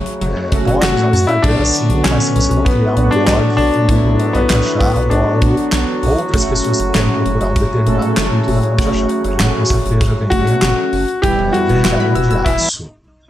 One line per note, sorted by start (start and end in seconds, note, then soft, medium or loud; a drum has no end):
0.00 1.27 C#3 medium
0.00 1.27 F#3 medium
0.00 1.27 A3 medium
0.00 1.27 F#4 medium
0.06 closed hi-hat medium
0.21 0.34 F#1 loud
0.21 0.32 F#3 medium
0.21 closed hi-hat medium
0.37 0.47 F#3 medium
0.52 0.65 F#1 loud
0.52 0.62 A3 medium
0.52 1.24 A3 medium
0.52 1.24 C#4 medium
0.52 1.24 F#4 loud
0.52 kick loud
0.52 closed hi-hat medium
0.67 0.80 F#1 loud
0.67 0.78 F#3 medium
0.67 closed hi-hat medium
0.81 0.95 F#1 loud
0.81 0.93 F#3 medium
0.81 1.25 F#4 loud
0.81 snare loud
0.81 clap medium
0.81 closed hi-hat medium
0.98 1.08 C#4 medium
1.13 1.26 F#2 loud
1.13 1.24 A5 medium
1.13 open hi-hat medium
1.27 1.39 C#4 medium
1.27 1.44 E4 loud
1.27 closed hi-hat soft
1.42 1.57 B1 loud
1.42 2.40 D3 medium
1.42 6.30 D3 medium
1.42 11.06 F#3 medium
1.42 2.40 B3 medium
1.42 6.30 B3 medium
1.42 2.00 D4 loud
1.42 2.40 F#4 medium
1.42 11.06 F#4 medium
1.42 kick loud
1.42 crash loud
1.59 1.72 B1 loud
1.75 closed hi-hat medium
1.90 2.03 B1 loud
1.90 closed hi-hat medium
2.04 2.18 B1 loud
2.04 2.67 C#4 loud
2.04 snare loud
2.04 clap loud
2.04 closed hi-hat medium
2.36 2.48 B1 medium
2.36 closed hi-hat medium
2.51 2.64 B1 loud
2.51 closed hi-hat medium
2.65 2.79 B1 loud
2.65 3.08 B3 medium
2.65 kick loud
2.65 closed hi-hat medium
2.97 3.10 B1 loud
2.97 3.69 B3 medium
2.97 3.69 D4 medium
2.97 3.69 F#4 medium
2.97 closed hi-hat medium
3.11 3.54 D4 loud
3.11 closed hi-hat medium
3.27 3.40 B1 loud
3.27 snare loud
3.27 clap medium
3.27 closed hi-hat medium
3.57 3.71 B1 loud
3.57 4.36 D4 loud
3.57 open hi-hat medium
3.74 closed hi-hat soft
3.89 4.01 B1 loud
3.89 4.85 B3 medium
3.89 4.85 D4 medium
3.89 4.85 E4 medium
3.89 kick loud
3.89 closed hi-hat loud
4.04 4.17 B1 loud
4.19 closed hi-hat medium
4.33 4.47 B1 loud
4.33 4.78 B3 loud
4.33 closed hi-hat medium
4.50 4.63 B1 loud
4.50 snare loud
4.50 clap loud
4.50 closed hi-hat medium
4.79 4.93 B1 loud
4.79 5.11 B3 medium
4.79 kick medium
4.79 open hi-hat medium
4.96 5.09 B1 loud
4.96 closed hi-hat medium
5.10 5.24 B1 loud
5.10 5.98 D4 medium
5.10 closed hi-hat medium
5.42 5.55 B1 loud
5.42 6.14 B3 medium
5.42 6.14 D4 medium
5.42 6.14 F#4 medium
5.42 kick loud
5.42 closed hi-hat medium
5.57 closed hi-hat medium
5.72 5.85 B1 loud
5.72 snare loud
5.72 clap medium
5.72 closed hi-hat medium
6.03 6.16 B1 medium
6.03 open hi-hat medium
6.18 closed hi-hat medium
6.34 6.46 F#1 loud
6.34 11.06 C#3 medium
6.34 11.06 A3 medium
6.34 7.30 A3 medium
6.34 7.30 C#4 medium
6.34 7.30 F#4 loud
6.34 kick loud
6.34 closed hi-hat loud
6.49 6.62 F#1 loud
6.64 closed hi-hat medium
6.80 6.92 F#1 loud
6.80 closed hi-hat medium
6.95 7.08 F#1 loud
6.95 snare loud
6.95 clap loud
6.95 closed hi-hat medium
7.25 7.38 F#1 loud
7.25 closed hi-hat medium
7.41 7.54 F#1 loud
7.41 closed hi-hat medium
7.56 7.69 F#1 loud
7.56 kick loud
7.56 closed hi-hat medium
7.87 7.99 F#1 loud
7.87 8.59 A3 medium
7.87 8.59 C#4 medium
7.87 8.59 A4 loud
7.87 closed hi-hat medium
8.02 closed hi-hat medium
8.17 8.30 F#1 loud
8.17 snare loud
8.17 clap medium
8.17 closed hi-hat medium
8.48 8.61 F#1 loud
8.48 open hi-hat medium
8.63 closed hi-hat medium
8.78 8.91 F#1 loud
8.78 9.75 A3 medium
8.78 9.75 C#4 medium
8.78 9.75 F#4 loud
8.78 kick loud
8.78 closed hi-hat medium
8.94 9.07 F#1 loud
9.09 closed hi-hat medium
9.24 9.37 F#1 loud
9.24 closed hi-hat medium
9.40 9.53 F#1 loud
9.40 snare loud
9.40 clap loud
9.40 closed hi-hat medium
9.70 9.83 F#1 loud
9.70 kick medium
9.70 open hi-hat medium
9.86 9.98 F#1 loud
9.86 closed hi-hat medium
10.01 10.14 F#1 loud
10.01 kick loud
10.01 closed hi-hat medium
10.30 10.44 F#1 loud
10.30 11.04 A3 medium
10.30 11.04 C#4 medium
10.30 11.19 F#4 loud
10.30 11.04 F#4 medium
10.30 kick loud
10.30 closed hi-hat medium
10.47 closed hi-hat medium
10.62 10.75 F#1 loud
10.62 snare loud
10.62 clap medium
10.62 closed hi-hat medium
10.93 11.06 F#1 loud
10.93 open hi-hat medium
11.08 closed hi-hat soft
11.22 11.36 E1 loud
11.22 11.34 E3 medium
11.22 12.69 E3 medium
11.22 12.20 G3 medium
11.22 12.69 G3 medium
11.22 12.20 B3 medium
11.22 12.69 B3 medium
11.22 12.20 E4 medium
11.22 12.69 E4 medium
11.22 11.51 G4 loud
11.22 kick loud
11.22 closed hi-hat medium
11.39 11.52 E1 loud
11.39 11.49 E3 medium
11.53 11.64 G3 medium
11.53 12.48 F#4 loud
11.53 closed hi-hat medium
11.69 11.82 E1 loud
11.69 11.80 B3 medium
11.69 closed hi-hat medium
11.85 11.97 E1 loud
11.85 11.95 E4 medium
11.85 snare loud
11.85 clap loud
11.85 closed hi-hat medium
12.00 12.10 B5 medium
12.15 12.28 E1 medium
12.15 12.26 E6 loud
12.15 closed hi-hat medium
12.31 12.43 E1 loud
12.31 12.41 E6 medium
12.31 closed hi-hat medium
12.45 12.59 E1 loud
12.45 12.56 E3 medium
12.45 12.69 E4 loud
12.45 kick loud
12.45 closed hi-hat medium
12.61 12.69 E3 medium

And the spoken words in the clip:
é, pode usar o Instagram sim, mas se você não criar um blog, o Google não vai te achar, logo outras pessoas que querem procurar um determinado produto não vão te achar. Imagina que você esteja vendendo é, vergalhão de aço,